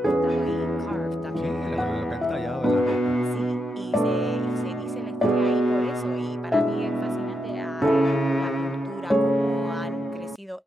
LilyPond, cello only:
\new Staff \with { instrumentName = "Cello" } { \clef bass \time 6/8 \key e \mixolydian \tempo 4. = 46 e,4. e,4. | b,4. b,4. | b,4. b,4. | cis4. cis4. | }